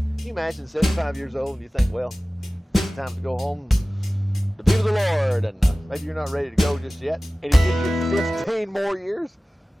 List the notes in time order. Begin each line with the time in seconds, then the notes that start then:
Already playing: D2
0.18 closed hi-hat
0.51 closed hi-hat
0.82 D2, snare, closed hi-hat
1.15 closed hi-hat
1.46 closed hi-hat
1.79 F2, kick, closed hi-hat
2.11 closed hi-hat
2.43 closed hi-hat
2.74 F2, snare, closed hi-hat
3.07 closed hi-hat
3.39 closed hi-hat
3.71 G2, kick, closed hi-hat
4.03 closed hi-hat
4.35 closed hi-hat
4.67 G2, snare, closed hi-hat
4.99 closed hi-hat
5.31 closed hi-hat
5.62 E2, kick, closed hi-hat
5.95 closed hi-hat
6.26 closed hi-hat
6.58 E2, snare, closed hi-hat
6.90 closed hi-hat
7.22 closed hi-hat
7.53 E2 B2 E3 G#3 B3 E4 B4 E5, kick, clap, crash, tambourine
7.69 B4
7.85 E4, clap, ride
8.01 E5
8.17 E3 G#3 B3 E4 B4, clap, ride
8.33 E4, tambourine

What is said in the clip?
You imagine 75 years old and you think, well, fix time to go home to be with the Lord, and uh, maybe you're not ready to go just yet, and He gives you 15 more years?